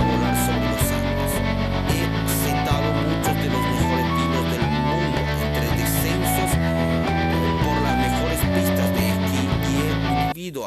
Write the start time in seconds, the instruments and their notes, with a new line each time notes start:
Already playing: overdriven electric guitar E2 B2 E3
0.00 fingered electric bass B1, overdriven electric guitar G3, flute A5
0.26 overdriven electric guitar E4, flute G5
0.54 overdriven electric guitar D4, flute E5
0.81 fingered electric bass F#1, overdriven electric guitar F#2, flute D5, cajon bass
1.10 overdriven electric guitar C#3
1.36 fingered electric bass F#1, overdriven electric guitar A3, cajon slap
1.64 overdriven electric guitar F#3
1.89 fingered electric bass A1, overdriven electric guitar A3, cajon bass
2.17 overdriven electric guitar F#4
2.46 overdriven electric guitar D4, flute F#5
2.71 fingered electric bass A1, overdriven electric guitar A2, flute E5, cajon bass
2.97 overdriven electric guitar E3, cajon slap
3.25 fingered electric bass A1, overdriven electric guitar G3, flute G5, cajon slap
3.53 overdriven electric guitar E3, flute B5
3.80 fingered electric bass E2, overdriven electric guitar G3, flute A5, cajon bass
4.07 overdriven electric guitar E4, flute C#6
4.35 overdriven electric guitar D4, flute B5
4.61 fingered electric bass D2, overdriven electric guitar D3, flute A5, cajon bass
4.91 overdriven electric guitar A3
5.16 fingered electric bass D2, overdriven electric guitar A3, cajon slap
5.43 overdriven electric guitar D3, cajon slap
5.71 fingered electric bass A1, overdriven electric guitar A3, cajon bass
5.98 overdriven electric guitar F#4, cajon bass
6.25 overdriven electric guitar C#4, flute F#5
6.51 fingered electric bass E2, overdriven electric guitar E2, flute E5, cajon bass
6.79 overdriven electric guitar B2
7.05 fingered electric bass E2, overdriven electric guitar G3, flute G5, cajon slap
7.33 overdriven electric guitar E3, flute B5, cajon slap
7.61 fingered electric bass B1, overdriven electric guitar G3, flute A5, cajon bass
7.89 overdriven electric guitar E4, flute G5
8.15 overdriven electric guitar D4, flute E5
8.42 overdriven electric guitar F#2, fingered electric bass F#2, flute D5, cajon bass
8.69 overdriven electric guitar C#3
8.96 fingered electric bass F#2, overdriven electric guitar A3, cajon slap
9.22 overdriven electric guitar F#3
9.52 fingered electric bass A1, overdriven electric guitar A3, cajon bass
9.78 overdriven electric guitar F#4
10.06 overdriven electric guitar D4, flute F#5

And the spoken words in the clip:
volar sobre los Andes. He cetado muchos de los mejores vinos del mundo entre descensos eh, por las mejores pistas de esquí y he vivido